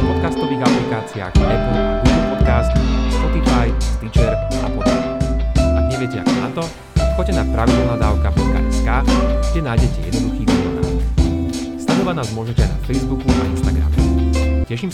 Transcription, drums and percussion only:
0.65 snare, ride bell
1.35 kick, ride bell
2.05 kick, snare, ride bell
2.41 kick
2.76 kick, crash
3.11 closed hi-hat
3.46 snare, closed hi-hat
3.81 closed hi-hat
4.16 kick, closed hi-hat
4.51 snare, closed hi-hat
4.86 snare, closed hi-hat
5.20 kick, closed hi-hat
5.55 kick, closed hi-hat
5.91 closed hi-hat
6.26 snare, closed hi-hat
6.62 closed hi-hat
6.96 kick, closed hi-hat
7.32 closed hi-hat
7.67 snare, closed hi-hat
8.02 kick, closed hi-hat
8.37 kick, closed hi-hat
8.72 closed hi-hat
9.07 snare, closed hi-hat
9.43 closed hi-hat
9.78 kick, closed hi-hat
10.12 closed hi-hat
10.48 snare, closed hi-hat
10.83 kick, closed hi-hat
11.18 kick, closed hi-hat
11.53 closed hi-hat
11.88 snare, closed hi-hat
12.23 closed hi-hat
12.58 kick, closed hi-hat
12.94 closed hi-hat
13.28 kick, snare, closed hi-hat
13.63 kick, closed hi-hat
13.98 kick, closed hi-hat
14.33 closed hi-hat

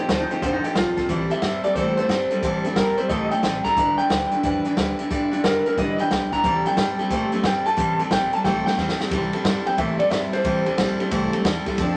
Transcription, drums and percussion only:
0.09 snare, closed hi-hat
0.31 closed hi-hat
0.42 kick, closed hi-hat
0.64 closed hi-hat
0.75 snare, closed hi-hat
0.97 kick, snare, closed hi-hat
1.09 kick, closed hi-hat
1.31 closed hi-hat
1.42 snare, closed hi-hat
1.64 closed hi-hat
1.75 kick, closed hi-hat
1.97 closed hi-hat
2.09 snare, closed hi-hat
2.31 closed hi-hat
2.42 kick, closed hi-hat
2.64 closed hi-hat
2.76 snare, closed hi-hat
2.98 closed hi-hat
3.09 kick, closed hi-hat
3.31 closed hi-hat
3.43 snare, closed hi-hat
3.65 kick, snare, closed hi-hat
3.77 kick, closed hi-hat
3.98 closed hi-hat
4.10 snare, closed hi-hat
4.31 closed hi-hat
4.43 kick, closed hi-hat
4.65 closed hi-hat
4.77 snare, closed hi-hat
4.99 closed hi-hat
5.11 kick, closed hi-hat
5.33 closed hi-hat
5.44 snare, closed hi-hat
5.66 closed hi-hat
5.77 kick, closed hi-hat
5.99 closed hi-hat
6.11 snare, closed hi-hat
6.32 kick, closed hi-hat
6.44 kick, closed hi-hat
6.66 closed hi-hat
6.77 snare, closed hi-hat
6.99 closed hi-hat
7.10 kick, closed hi-hat
7.32 closed hi-hat
7.43 snare, closed hi-hat
7.66 closed hi-hat
7.78 kick, closed hi-hat
7.99 closed hi-hat
8.11 snare, closed hi-hat
8.33 closed hi-hat
8.44 kick, snare
8.67 snare
8.78 snare
8.89 snare
9.00 snare
9.11 kick, ride
9.33 ride
9.45 snare, ride
9.67 ride
9.78 kick, ride
10.00 ride
10.11 snare, ride
10.33 snare, ride
10.45 kick, ride
10.66 ride
10.78 snare, ride
11.00 ride
11.11 kick, ride
11.33 ride
11.45 snare, ride
11.66 kick, snare, ride
11.78 kick, ride

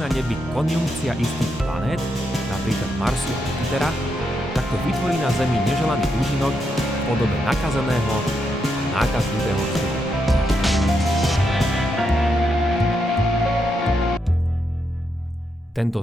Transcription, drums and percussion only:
0.11 kick, snare
0.67 snare
0.86 snare
1.23 snare
1.41 snare
1.60 kick
1.97 snare
2.15 snare
2.34 snare
2.52 snare
2.70 snare
3.07 kick, snare, crash
3.26 snare
3.45 snare
3.63 snare
3.81 snare
4.56 kick, snare
4.92 snare
5.11 snare
5.29 snare
5.66 snare
6.03 kick, snare
6.22 snare
6.41 snare
6.59 snare
6.78 snare
7.52 kick, snare
7.89 snare
8.08 snare
8.27 snare
8.64 snare
9.01 kick, snare
9.19 snare
9.38 snare
9.57 snare
9.75 snare
10.50 kick, snare
10.87 snare
11.05 snare
11.23 snare
11.60 snare

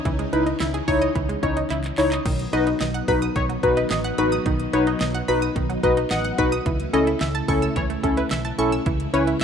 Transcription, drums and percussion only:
0.05 kick, closed hi-hat
0.19 closed hi-hat
0.33 closed hi-hat
0.47 closed hi-hat
0.60 snare, clap, closed hi-hat
0.74 closed hi-hat
0.88 kick, open hi-hat
1.02 closed hi-hat
1.15 kick, closed hi-hat
1.29 closed hi-hat
1.43 kick, closed hi-hat
1.57 closed hi-hat
1.70 clap, closed hi-hat
1.84 clap, closed hi-hat
1.98 clap, open hi-hat
2.12 clap, closed hi-hat
2.26 kick, closed hi-hat, crash
2.39 closed hi-hat
2.53 closed hi-hat
2.67 closed hi-hat
2.80 snare, clap, closed hi-hat
2.94 closed hi-hat
3.08 kick, open hi-hat
3.22 closed hi-hat
3.36 kick, closed hi-hat
3.50 closed hi-hat
3.63 kick, closed hi-hat
3.77 closed hi-hat
3.91 snare, clap, closed hi-hat
4.04 closed hi-hat
4.18 closed hi-hat
4.32 closed hi-hat
4.46 kick, closed hi-hat
4.60 closed hi-hat
4.73 closed hi-hat
4.87 closed hi-hat
5.01 snare, clap, closed hi-hat
5.15 closed hi-hat
5.28 open hi-hat
5.42 closed hi-hat
5.56 kick, closed hi-hat
5.70 closed hi-hat
5.83 kick, closed hi-hat
5.97 closed hi-hat
6.11 snare, clap, closed hi-hat
6.24 closed hi-hat
6.38 kick, closed hi-hat
6.52 closed hi-hat
6.66 kick, closed hi-hat
6.80 closed hi-hat
6.94 closed hi-hat
7.07 closed hi-hat
7.21 snare, clap, closed hi-hat
7.35 closed hi-hat
7.48 kick, open hi-hat
7.62 closed hi-hat
7.76 kick, closed hi-hat
7.90 closed hi-hat
8.03 kick, closed hi-hat
8.17 closed hi-hat
8.31 snare, clap, closed hi-hat
8.45 closed hi-hat
8.59 closed hi-hat
8.72 closed hi-hat
8.86 kick, closed hi-hat
9.00 closed hi-hat
9.14 closed hi-hat
9.27 closed hi-hat

